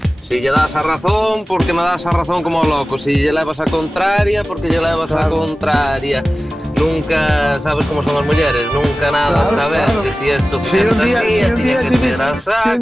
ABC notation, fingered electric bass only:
X:1
M:4/4
L:1/16
Q:1/4=116
K:Gm
V:1 name="Fingered electric bass" clef=bass
z16 | z16 | G,,, G,,, z G,,, G,,, G,,, z G,,, G,, G,, z G,, G,,, G,,, z D,, | D,, D,, z D,, D,, D,, z D,, D,, D,, z C,, F,, F,, z F,, |
G,,, G,,, z G,,, G,,, G,,, z G,,, G,, G,, z G,, G,,, G,,, z D,, | F,, F,, z F,, F,, F,, z F,, F,, F,, z F,, F,,, F,, z F,, |]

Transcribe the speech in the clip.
Si lle das a razón, porque me das a razón como loco. Si lle levas a contraria, porque lle levas a Claro. contraria. Nunca, sabes como son as mulleres, nunca nada Claro, está ben, claro. que si esto Si un día, así, si un día que ser asá, si un